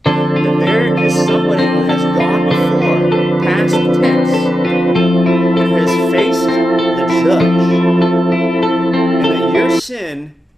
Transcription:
0.06 2.50 D3 medium
0.06 9.80 F3 soft
0.06 4.92 C4 soft
0.06 4.92 D4 soft
0.06 2.48 A4 medium
0.06 0.67 A4 soft
0.36 0.97 F4 soft
0.67 1.28 A4 soft
0.97 2.20 F4 soft
1.28 1.89 A4 medium
1.59 4.03 C4 soft
1.89 2.51 A4 medium
2.20 2.81 F4 soft
2.51 4.95 D3 medium
2.51 3.12 A4 medium
2.51 4.93 B4 medium
2.82 3.42 F4 soft
3.12 3.73 A4 soft
3.43 4.64 F4 soft
3.73 4.33 A4 medium
4.04 6.48 C4 soft
4.34 4.95 A4 medium
4.65 5.26 F4 soft
4.95 7.40 F3 medium
4.95 9.80 C4 soft
4.95 7.38 E4 soft
4.95 5.56 A4 medium
4.95 9.80 A4 medium
5.26 5.86 E4 soft
5.57 6.18 A4 medium
5.87 7.09 E4 medium
6.18 6.78 A4 medium
6.48 8.93 C4 medium
6.79 7.40 A4 medium
7.10 7.70 E4 soft
7.40 9.80 F3 medium
7.40 9.80 E4 medium
7.40 8.01 A4 medium
7.71 8.31 E4 soft
8.02 8.62 A4 medium
8.32 9.54 E4 medium
8.63 9.24 A4 medium
8.94 9.80 C4 soft
9.24 9.80 A4 medium
9.55 9.80 E4 soft

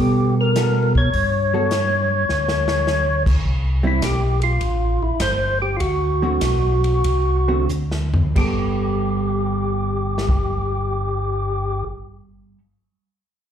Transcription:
0.00 1.10 B2 medium
0.00 0.52 G3 medium
0.00 0.52 B3 medium
0.00 0.35 G4 loud
0.00 0.53 A4 medium
0.41 0.93 A#4 medium
0.56 0.91 G3 medium
0.56 0.91 B3 medium
0.56 0.92 F#4 medium
0.56 0.92 A4 medium
0.56 snare medium
0.56 closed hi-hat medium
0.95 3.23 C#5 medium
0.95 kick medium
1.14 2.25 G2 medium
1.14 kick soft
1.14 open hi-hat soft
1.53 1.70 G3 medium
1.53 1.70 B3 medium
1.53 1.70 F#4 medium
1.53 1.70 A4 medium
1.71 snare medium
1.71 closed hi-hat medium
2.29 3.41 D2 medium
2.29 snare soft
2.48 snare medium
2.68 snare medium
2.87 snare medium
3.26 kick medium
3.26 crash medium
3.45 4.01 C2 medium
3.45 kick soft
3.83 4.00 G3 medium
3.83 4.01 C4 medium
3.83 4.01 E4 medium
3.83 4.05 E4 medium
4.02 4.59 B1 medium
4.02 4.40 G4 medium
4.02 kick soft
4.02 snare medium
4.02 hi-hat pedal medium
4.02 ride medium
4.42 5.03 F4 loud
4.42 ride soft
4.61 4.98 A1 medium
4.61 kick soft
4.61 ride medium
5.02 5.11 A1 soft
5.02 5.21 E4 medium
5.20 5.78 G1 medium
5.20 5.59 C5 loud
5.20 kick soft
5.20 snare medium
5.20 hi-hat pedal medium
5.20 ride medium
5.62 5.76 G4 medium
5.76 6.40 D2 medium
5.76 5.81 F4 medium
5.76 7.65 F#4 medium
5.76 kick soft
5.76 ride medium
6.22 6.40 D3 medium
6.22 6.40 A3 medium
6.22 6.40 C4 medium
6.22 6.41 F#4 medium
6.41 7.03 B1 medium
6.41 kick soft
6.41 snare medium
6.41 hi-hat pedal medium
6.41 ride medium
6.84 ride soft
7.04 7.67 C2 medium
7.04 kick soft
7.04 ride medium
7.48 7.67 D3 medium
7.48 7.67 A3 medium
7.48 7.67 C4 medium
7.48 7.67 F#4 medium
7.69 8.34 D2 medium
7.69 hi-hat pedal medium
7.91 snare soft
8.14 floor tom medium
8.35 11.83 G1 medium
8.35 12.58 G3 medium
8.35 12.58 B3 medium
8.35 11.84 G4 medium
8.35 12.59 A4 medium
8.35 kick soft
8.35 crash medium
10.18 snare soft
10.29 kick medium

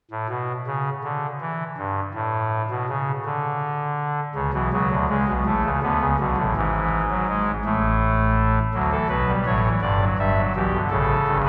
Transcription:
0.11 0.27 A2 medium
0.29 0.52 B2 medium
0.67 0.90 C#3 medium
1.04 1.27 D3 medium
1.41 1.64 E3 medium
1.77 2.00 G2 medium
2.14 2.62 A2 medium
2.70 2.86 B2 medium
2.89 3.12 C#3 medium
3.25 4.20 D3 medium
4.35 4.51 C#2 medium
4.35 4.51 C#3 medium
4.53 4.69 B1 soft
4.53 4.69 B2 medium
4.53 4.69 E3 medium
4.73 4.88 C#2 medium
4.73 4.88 C#3 medium
4.73 4.95 F#3 medium
4.91 5.06 D2 medium
4.91 5.06 D3 medium
5.09 5.25 C#2 medium
5.09 5.25 C#3 medium
5.09 5.32 G#3 medium
5.28 5.44 B1 soft
5.28 5.44 B2 medium
5.46 5.62 A1 medium
5.46 5.62 A2 medium
5.46 5.69 A3 medium
5.64 5.80 C#2 medium
5.64 5.80 C#3 medium
5.82 5.99 D2 medium
5.82 5.99 D3 medium
5.82 6.05 B3 medium
6.01 6.17 C#2 medium
6.01 6.17 C#3 medium
6.19 6.35 B1 medium
6.19 6.35 B2 medium
6.19 6.42 D3 medium
6.37 6.53 A1 medium
6.37 6.53 A2 medium
6.56 7.50 G#1 medium
6.56 7.50 G#2 medium
6.56 7.03 E3 medium
7.11 7.26 F#3 medium
7.29 7.52 G#3 medium
7.65 8.59 A1 medium
7.65 8.59 A2 medium
7.65 8.59 A3 medium
8.74 8.97 D2 medium
8.74 8.96 D3 medium
8.74 8.90 F#3 medium
8.92 9.08 E3 medium
8.92 9.08 A4 medium
9.09 9.32 B1 medium
9.09 9.32 B2 medium
9.09 9.25 F#3 medium
9.09 9.32 B4 medium
9.28 9.44 G3 medium
9.46 9.69 A1 medium
9.46 9.69 A2 medium
9.46 9.62 F#3 medium
9.46 9.69 C#5 medium
9.64 9.80 E3 medium
9.82 10.05 G1 medium
9.82 10.05 G2 medium
9.82 9.98 D3 medium
9.82 10.04 D5 medium
10.01 10.16 F#3 medium
10.19 10.41 G1 medium
10.19 10.41 G2 medium
10.19 10.34 G3 medium
10.19 10.41 E5 medium
10.37 10.53 F#3 medium
10.56 10.78 B1 medium
10.56 10.78 B2 medium
10.56 10.71 E3 medium
10.56 10.78 G4 medium
10.74 10.89 D3 medium
10.91 11.14 A1 medium
10.91 11.14 A2 medium
10.91 11.48 C#3 medium
10.91 11.38 A4 medium
11.27 11.48 G1 medium
11.27 11.48 G2 medium
11.45 11.48 B4 medium

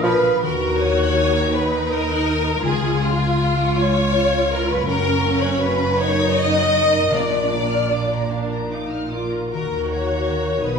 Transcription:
0.00 0.17 A#1 medium
0.00 0.46 A#2 medium
0.00 0.20 F3 medium
0.00 0.17 F3 medium
0.00 1.95 A#3 soft
0.00 0.20 D4 medium
0.00 0.45 D4 medium
0.00 0.45 F4 medium
0.00 1.17 A#4 medium
0.00 0.40 B4 medium
0.00 0.44 D5 medium
0.00 0.43 F5 medium
0.00 1.90 A#5 medium
0.22 0.45 F3 medium
0.42 2.60 D#2 medium
0.42 2.66 D#3 medium
0.42 1.49 F#4 medium
0.42 0.80 A#4 medium
0.42 0.60 F#5 medium
0.61 0.79 A#5 soft
0.78 2.66 D#4 soft
0.78 1.53 C#5 medium
0.78 0.97 D#6 medium
0.98 1.16 F#6 soft
1.16 2.67 A#4 soft
1.16 1.34 D#6 medium
1.34 1.53 A#5 medium
1.53 2.63 D#4 medium
1.53 1.91 B4 medium
1.53 2.24 D#5 soft
1.53 1.72 F#5 medium
1.73 1.91 A#5 soft
1.91 2.64 A#4 medium
1.91 2.66 A#5 soft
1.91 2.09 D#6 medium
2.10 2.28 F#6 soft
2.26 2.65 D#5 soft
2.26 2.45 D#6 medium
2.46 2.63 A#5 medium
2.62 4.83 C#2 medium
2.62 4.84 C#2 medium
2.62 4.90 C#3 medium
2.62 4.83 F4 medium
2.62 3.00 G#4 medium
2.62 2.82 G#5 medium
2.83 3.01 C#6 soft
3.00 4.90 G#3 soft
3.00 3.79 F4 medium
3.00 3.21 F6 soft
3.19 3.40 G#6 soft
3.40 4.90 F4 soft
3.40 3.60 F6 medium
3.60 3.79 C#6 medium
3.78 4.48 G#4 soft
3.78 4.52 C#5 medium
3.78 3.97 G#5 soft
3.96 4.15 C#6 medium
4.13 4.89 F5 medium
4.13 4.32 F6 medium
4.32 4.51 G#6 soft
4.49 4.89 G#4 medium
4.49 4.70 A#4 medium
4.49 4.69 F6 medium
4.68 4.88 B4 medium
4.68 4.87 C#6 medium
4.86 7.11 F#1 medium
4.86 7.13 F#2 medium
4.86 7.11 F#2 medium
4.86 5.94 C#4 medium
4.86 5.40 A#4 medium
4.86 5.03 F#5 medium
5.05 5.23 A#5 medium
5.21 7.50 A#3 medium
5.21 5.40 C#6 medium
5.39 5.60 C#5 medium
5.39 5.58 F#6 medium
5.58 7.14 F#4 medium
5.58 5.97 B4 medium
5.58 5.78 C#6 medium
5.75 5.96 A#5 medium
5.95 7.08 D#4 medium
5.95 6.72 A#4 soft
5.95 6.35 C#5 loud
5.95 6.15 F#5 medium
6.13 6.33 A#5 medium
6.33 7.12 D#5 loud
6.33 7.14 F#5 soft
6.33 6.52 C#6 medium
6.50 6.71 F#6 soft
6.69 6.90 C#6 medium
6.90 7.10 A#5 medium
7.09 9.27 A#1 medium
7.09 8.27 A#2 medium
7.09 9.27 A#2 soft
7.09 9.56 A#2 medium
7.09 8.20 D4 medium
7.09 8.31 D5 medium
7.09 7.28 F5 soft
7.29 7.50 A#5 soft
7.49 9.92 A#3 soft
7.49 7.69 D6 soft
7.69 7.89 F6 soft
7.91 9.56 F4 soft
7.91 8.11 D6 soft
8.12 8.31 A#5 medium
8.30 8.68 D4 medium
8.30 9.12 A#4 soft
8.30 8.51 F5 soft
8.51 8.71 A#5 soft
8.71 9.12 D#4 medium
8.71 9.56 F5 soft
8.71 8.92 D6 soft
8.91 9.12 F6 soft
9.10 9.53 F4 soft
9.10 10.29 A#4 soft
9.10 9.31 D6 soft
9.31 9.49 A#5 soft
9.50 10.61 D#2 soft
9.50 10.68 D#3 soft
9.50 10.61 F#4 soft
9.50 9.88 A#4 medium
9.50 10.59 A#5 soft
9.54 10.61 D#3 soft
9.92 10.79 A#3 soft
9.92 10.64 C#5 medium
10.30 10.79 F#4 soft
10.30 10.79 A#4 soft
10.65 10.79 B1 soft
10.65 10.79 B2 soft
10.65 10.79 D#4 medium
10.65 10.79 B4 medium
10.65 10.79 D#6 soft

